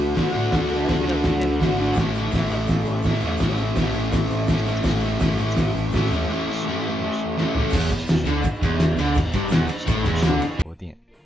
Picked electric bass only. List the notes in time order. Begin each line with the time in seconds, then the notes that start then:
0.00 D2
0.17 D3
0.35 A2
0.53 D2
0.88 D2
1.06 D2
1.25 D2
1.43 D2
1.61 G#1
1.97 A1
2.33 A1
2.50 A1
2.69 A1
2.86 A1
3.04 A2
3.23 E2
3.40 A1
3.76 A1
3.94 A1
4.12 A1
4.31 A1
4.49 A1
4.84 A1
5.21 A1
5.38 A1
5.58 A1
5.75 A1
5.94 A2
6.10 D#2
7.73 E1
7.91 E1
8.08 E1
8.24 D2
8.44 muted picked electric bass stroke
8.61 E1
8.96 D2
9.17 E1
9.34 G1
9.52 E1
9.70 muted picked electric bass stroke
9.88 A1
10.06 E1
10.22 D2
10.41 muted picked electric bass stroke